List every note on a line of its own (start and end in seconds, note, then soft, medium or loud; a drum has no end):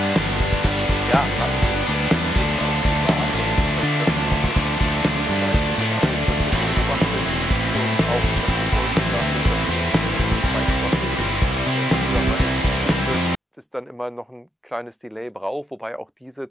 0.00 0.11 G2 medium
0.00 0.14 G2 medium
0.00 0.15 G3 medium
0.00 0.16 B3 medium
0.00 0.17 D4 medium
0.14 0.55 G1 medium
0.14 0.62 G2 medium
0.14 0.64 D3 medium
0.14 0.65 G3 medium
0.14 0.66 B3 medium
0.14 0.67 D4 medium
0.14 snare loud
0.14 open hi-hat medium
0.40 kick medium
0.40 open hi-hat medium
0.52 kick medium
0.64 0.84 G1 medium
0.64 1.13 G2 medium
0.64 1.12 D3 medium
0.64 0.91 G3 medium
0.64 0.90 B3 medium
0.64 kick medium
0.64 open hi-hat medium
0.68 0.88 D4 medium
0.89 1.08 G1 medium
0.89 1.13 G3 medium
0.89 1.14 B3 medium
0.89 1.16 D4 medium
0.89 kick medium
0.89 open hi-hat medium
1.13 1.34 G1 medium
1.13 1.62 D3 medium
1.13 1.40 G3 medium
1.13 1.39 B3 medium
1.13 1.37 D4 medium
1.13 snare loud
1.13 open hi-hat medium
1.37 1.58 C2 medium
1.37 1.89 G3 medium
1.37 1.87 B3 medium
1.37 1.86 D4 medium
1.37 open hi-hat medium
1.62 1.82 G1 medium
1.62 kick loud
1.62 open hi-hat medium
1.87 2.07 D2 medium
1.87 2.12 G3 medium
1.87 2.12 B3 medium
1.87 2.14 D4 medium
1.87 open hi-hat medium
2.11 2.31 E2 medium
2.11 2.34 G2 loud
2.11 2.35 D3 medium
2.11 2.35 G3 medium
2.11 2.36 B3 loud
2.11 2.34 D4 loud
2.11 snare loud
2.11 open hi-hat medium
2.35 2.55 D2 medium
2.35 2.58 D3 medium
2.35 2.60 F3 medium
2.35 2.60 A3 medium
2.35 2.62 D4 medium
2.35 kick loud
2.35 open hi-hat medium
2.58 2.80 D2 medium
2.58 3.08 D3 medium
2.58 2.87 F3 medium
2.58 2.85 A3 medium
2.58 2.83 D4 medium
2.58 open hi-hat medium
2.84 3.04 D2 medium
2.84 3.09 F3 medium
2.84 3.10 A3 medium
2.84 3.11 D4 medium
2.84 kick medium
2.84 open hi-hat medium
3.08 3.28 D2 medium
3.08 4.06 D3 medium
3.08 3.37 F3 medium
3.08 3.34 A3 medium
3.08 3.33 D4 medium
3.08 snare loud
3.08 open hi-hat medium
3.33 3.53 A1 medium
3.33 3.84 F3 medium
3.33 3.83 A3 medium
3.33 3.80 D4 medium
3.33 open hi-hat medium
3.57 3.77 D2 medium
3.57 kick loud
3.57 open hi-hat medium
3.82 4.02 D3 medium
3.82 4.06 F3 medium
3.82 4.08 A3 medium
3.82 4.08 D4 medium
3.82 open hi-hat medium
4.06 4.46 D2 medium
4.06 4.54 D3 medium
4.06 4.55 F3 medium
4.06 4.58 A3 medium
4.06 4.57 D4 loud
4.06 snare loud
4.06 open hi-hat medium
4.31 kick medium
4.31 open hi-hat medium
4.44 kick medium
4.55 4.75 D2 loud
4.55 5.04 D3 medium
4.55 4.82 F3 medium
4.55 4.82 A3 medium
4.55 4.79 D4 loud
4.55 kick loud
4.55 open hi-hat medium
4.80 5.00 D2 medium
4.80 5.05 F3 medium
4.80 5.07 A3 medium
4.80 5.08 D4 medium
4.80 kick medium
4.80 open hi-hat medium
5.04 5.25 D2 medium
5.04 5.54 D3 medium
5.04 5.31 F3 medium
5.04 5.31 A3 medium
5.04 snare loud
5.04 open hi-hat medium
5.09 5.28 D4 medium
5.29 5.48 G2 medium
5.29 5.80 F3 medium
5.29 5.80 A3 medium
5.29 5.78 D4 medium
5.29 open hi-hat medium
5.54 5.73 D2 medium
5.54 kick loud
5.54 open hi-hat medium
5.78 5.97 A2 medium
5.78 6.05 A3 medium
5.78 6.05 D4 medium
5.78 open hi-hat medium
5.82 6.03 F3 medium
6.03 6.22 D2 medium
6.03 6.51 D3 medium
6.03 6.51 F3 medium
6.03 6.53 A3 medium
6.03 6.52 D4 medium
6.03 snare loud
6.03 open hi-hat medium
6.28 6.47 D2 medium
6.28 kick medium
6.28 open hi-hat medium
6.40 kick medium
6.51 6.72 A1 medium
6.51 7.98 A2 medium
6.51 7.01 E3 medium
6.51 6.79 A3 medium
6.51 6.77 C4 medium
6.51 6.75 E4 medium
6.51 kick loud
6.51 crash loud
6.76 6.96 A1 medium
6.76 7.02 A3 medium
6.76 7.03 C4 medium
6.76 7.05 E4 medium
6.76 kick medium
6.76 open hi-hat medium
7.01 7.20 A1 medium
7.01 7.99 E3 medium
7.01 7.29 A3 medium
7.01 7.27 C4 medium
7.01 7.25 E4 medium
7.01 snare loud
7.01 open hi-hat medium
7.26 7.45 E1 medium
7.26 7.77 A3 medium
7.26 7.76 C4 medium
7.26 7.74 E4 medium
7.26 open hi-hat medium
7.50 7.70 A1 medium
7.50 kick loud
7.50 open hi-hat medium
7.74 7.94 A2 medium
7.74 7.99 A3 medium
7.74 8.01 C4 medium
7.74 8.02 E4 medium
7.74 open hi-hat medium
7.99 8.38 A1 medium
7.99 8.46 A2 medium
7.99 8.48 E3 medium
7.99 8.48 A3 medium
7.99 8.50 C4 medium
7.99 8.50 E4 medium
7.99 snare loud
7.99 open hi-hat medium
8.24 kick medium
8.24 open hi-hat soft
8.36 kick medium
8.47 8.68 A1 medium
8.47 8.97 A2 medium
8.47 8.96 E3 medium
8.47 8.74 A3 medium
8.47 8.74 C4 loud
8.47 8.72 E4 medium
8.47 kick medium
8.47 open hi-hat medium
8.72 8.92 A1 medium
8.72 8.96 A3 medium
8.72 8.98 C4 medium
8.72 8.99 E4 medium
8.72 kick medium
8.72 open hi-hat medium
8.96 9.16 A1 medium
8.96 9.94 E3 medium
8.96 9.21 A3 medium
8.96 9.21 C4 medium
8.96 snare loud
8.96 open hi-hat medium
9.00 9.19 E4 medium
9.19 9.40 D2 medium
9.19 9.71 A3 medium
9.19 9.70 C4 medium
9.19 9.68 E4 medium
9.19 open hi-hat medium
9.45 9.65 A1 medium
9.45 kick loud
9.45 open hi-hat medium
9.68 9.88 E2 medium
9.68 9.96 C4 medium
9.68 9.96 E4 medium
9.68 open hi-hat medium
9.72 9.94 A3 medium
9.93 10.13 A1 medium
9.93 10.42 A2 medium
9.93 10.42 E3 loud
9.93 10.42 A3 medium
9.93 10.44 C4 loud
9.93 10.45 E4 loud
9.93 snare loud
9.93 open hi-hat medium
10.19 10.38 A1 medium
10.19 kick medium
10.19 open hi-hat medium
10.31 kick medium
10.42 10.63 C2 loud
10.42 11.90 C3 medium
10.42 10.91 E3 medium
10.42 10.70 G3 loud
10.42 10.69 C4 loud
10.42 10.67 E4 loud
10.42 kick loud
10.42 open hi-hat medium
10.67 10.87 C2 medium
10.67 10.93 G3 medium
10.67 10.94 C4 medium
10.67 10.95 E4 medium
10.67 kick medium
10.67 open hi-hat medium
10.92 11.12 C2 medium
10.92 11.91 E3 medium
10.92 11.20 G3 medium
10.92 11.18 C4 medium
10.92 11.16 E4 medium
10.92 snare loud
10.92 open hi-hat medium
11.16 11.37 G1 loud
11.16 11.69 G3 medium
11.16 11.67 C4 medium
11.16 11.65 E4 medium
11.16 open hi-hat medium
11.42 11.61 C2 medium
11.42 kick loud
11.42 open hi-hat medium
11.66 11.86 C3 medium
11.66 11.92 G3 medium
11.66 11.91 C4 medium
11.66 11.92 E4 medium
11.66 open hi-hat medium
11.90 12.30 C2 medium
11.90 12.37 C3 loud
11.90 12.38 E3 medium
11.90 12.39 G3 medium
11.90 12.40 C4 loud
11.90 12.41 E4 medium
11.90 snare loud
11.90 open hi-hat medium
12.15 kick medium
12.15 open hi-hat medium
12.27 kick medium
12.39 12.59 C2 loud
12.39 12.88 C3 medium
12.39 12.87 E3 medium
12.39 12.66 G3 medium
12.39 12.64 C4 medium
12.39 12.62 E4 medium
12.39 kick medium
12.39 open hi-hat medium
12.64 12.84 C2 medium
12.64 12.88 G3 medium
12.64 12.89 C4 medium
12.64 12.90 E4 medium
12.64 kick medium
12.64 open hi-hat medium
12.88 13.09 C2 medium
12.88 13.35 E3 medium
12.88 13.14 G3 medium
12.88 13.13 C4 medium
12.88 13.11 E4 medium
12.88 snare loud
12.88 open hi-hat medium
13.12 13.33 F2 medium
13.12 13.35 G3 medium
13.12 13.35 C4 medium
13.12 13.35 E4 medium
13.12 open hi-hat medium